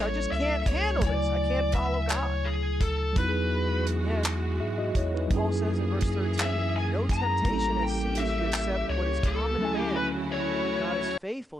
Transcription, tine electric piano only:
Already playing: G3 A#3 C#4 E4 A4
0.98 F#3 A3
1.02 C#3 E4
1.07 G#5
3.13 F#3 B3
3.17 D#4 E4
3.22 F#4
3.28 G#4
4.60 G#4 E5
4.78 F#4 D#5
4.96 E4 C#5
5.14 D#4 B4
5.28 F#3 A#3
5.32 C#4 E4
5.36 G#4
7.42 G3 A#3 C4
7.48 E4 A4
7.52 C#4
9.56 D2 F#3 A3
9.61 C#4 E4 G#5

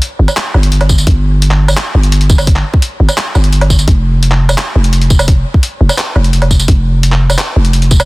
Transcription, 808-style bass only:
0.19 G1
0.54 G1
1.07 G1
1.95 G1
3.00 G1
3.35 G1
3.88 F1
4.76 F1
5.81 F1
6.16 F1
6.68 F1
7.56 F1

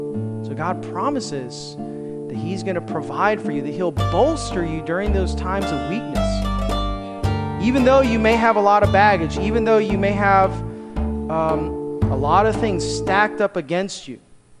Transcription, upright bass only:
3.98 G1
5.07 D2
6.15 G1
7.23 D2
8.83 D2
9.91 A1
10.96 D2
12.02 A1

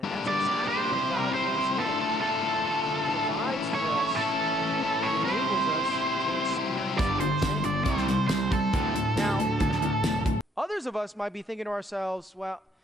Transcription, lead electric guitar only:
0.27 D5
0.68 C5
1.20 A#4
1.34 C5
1.78 A4
2.21 A4
3.74 C#5
4.16 A4
5.03 C#5
5.24 C5
6.98 D5
7.20 C5
7.65 D5
7.85 C5
8.28 C5
8.51 A4

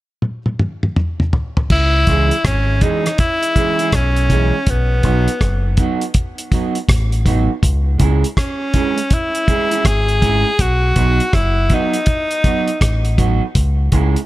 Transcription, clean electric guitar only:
2.08 E3 G#3 C#4 G#4
2.81 E3 G#3 C#4 G#4
3.06 muted clean electric guitar stroke
3.55 E3 G#3 C#4 G#4
3.80 E3 G#3 C#4 G#4
4.30 E3 G#3 C#4 G#4
5.03 F#3 B3 D#4 F#4
5.78 F#3 B3 D#4 F#4
6.51 F#3 B3 D#4 F#4
7.25 F#3 B3 D#4 F#4
7.98 G#3 C#4 E4 G#4
8.73 G#3 C#4 E4 G#4
8.97 muted clean electric guitar stroke
9.47 G#3 C#4 E4 G#4
9.72 G#3 C#4 E4 G#4
10.22 G#3 C#4 E4 G#4
10.96 F#3 B3 D#4 F#4
11.71 F#3 B3 D#4 F#4
12.44 F#3 B3 D#4 F#4
13.17 F#3 B3 D#4 F#4
13.92 G#3 C#4 E4 G#4

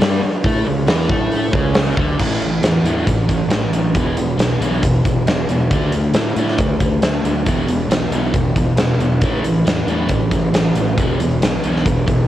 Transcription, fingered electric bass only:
0.00 G2
0.22 muted fingered electric bass stroke
0.44 A2
0.67 C#2
0.87 E2
1.10 A2
1.53 C#2
1.97 D2
2.20 A1
2.61 E2
2.83 E2
3.07 A1
3.29 A1
3.48 A1
3.70 A1
3.95 E1
4.37 B1
4.60 B1
4.82 E1
5.05 E1
5.26 E1
5.49 E1
5.70 D2
6.13 A2
6.36 A2
6.59 D2
6.80 D2
7.01 D2
7.23 D2
7.47 E1
7.89 B1
8.10 B1
8.34 E1
8.56 E1
8.75 E1
8.97 E1
9.22 A1
9.65 E2
9.86 E2
10.10 A1
10.31 A1
10.53 A1
10.75 A1
10.98 E1
11.40 B1
11.62 B1
11.86 E1
12.08 E1

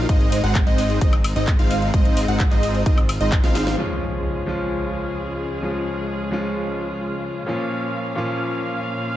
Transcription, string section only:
Already playing: D#4
0.09 G#3 C4
1.94 F4
3.78 C#2 C#3 G#3 F4 G#4
7.48 A#2 A#3 C#4 F5

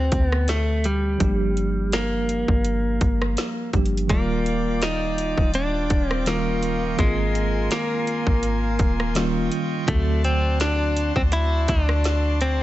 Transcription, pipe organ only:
4.10 F4 D5 G5 D6
6.27 D#5 C#6
6.99 A#4 G#5 C6
9.15 D#5 G5 C#6
9.87 F#4 D5 A5 C6

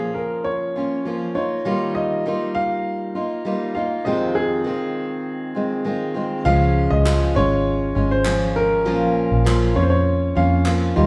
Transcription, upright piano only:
Already playing: G#4
0.14 A#4
0.44 C#5
1.35 C#5
1.95 D#5
2.55 F5
3.75 F5
4.05 D#5
4.35 G#4
6.45 F5
6.90 D#5
7.36 C#5
8.11 C5
8.56 A#4
9.76 C#5
9.83 C5
9.90 C#5
10.37 F5

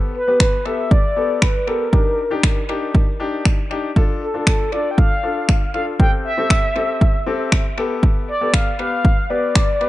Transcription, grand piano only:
Already playing: B3 G4 A4
0.27 B3 G4 B4
0.65 B3 G4 A4
1.16 B3 G4 A4
1.67 B3 G4 A4
1.93 D4 D#4 G4
2.31 D4 D#4 G4
2.69 D4 D#4 G4
3.20 D4 D#4 G4
3.71 D4 D#4 G4
3.96 D4 F4 A4
4.34 D4 F4 A4
4.72 D4 F4 A4
5.23 D4 F4 A4
5.74 D4 F4 A4
5.99 C4 G4 A4
6.37 C4 G4 A4
6.76 C4 G4 A4
7.26 C4 G4 A4
7.77 B3 G4 A4
8.41 B3 G4 A4
8.79 B3 G4 B4
9.30 B3 G4 B4
9.81 B3 G4 B4

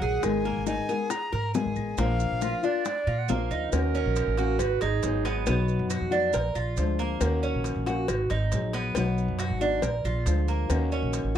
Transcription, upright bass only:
0.01 A#1
0.24 G#1
0.56 G#1
1.33 G#2
1.66 G#1
1.76 A1
1.98 A#1
2.31 A#1
3.07 A#2
3.29 A#1
3.51 D2
3.73 D#2
4.06 A#1
4.27 A1
4.60 G#1
4.82 G#1
5.03 G#1
5.47 B1
5.79 F#2
6.01 F2
6.34 A#1
6.56 A#1
6.77 D2
7.21 D#2
7.54 A#1
7.76 A#1
8.09 G#1
8.31 G#1
8.52 A#1
8.96 B1
9.28 F#2
9.50 G#1
9.82 A#1
10.04 A#1
10.26 D2
10.70 D#2
11.02 A#1
11.24 A1

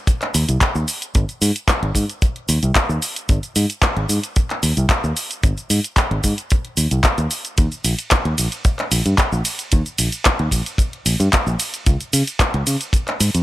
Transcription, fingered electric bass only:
0.35 D#2
0.49 C2
0.75 D#2
1.15 G#1
1.42 G#2
1.82 G#1
1.95 G#2
2.49 D#2
2.63 C2
2.89 D#2
3.29 G#1
3.56 G#2
3.97 G#1
4.09 G#2
4.63 D#2
4.77 C2
5.04 D#2
5.43 G#1
5.70 G#2
6.11 G#1
6.24 G#2
6.77 D#2
6.91 C2
7.18 D#2
7.58 D#2
7.84 A#1
8.25 D#2
8.38 A#1
8.91 A#1
9.06 G2
9.32 A#1
9.73 D#2
9.99 A#1
10.40 D#2
10.51 A#1
11.06 A#1
11.20 G2
11.47 A#1
11.87 C#2
12.13 C#3
12.54 C#2
12.67 C#3
13.20 G#2
13.35 F2

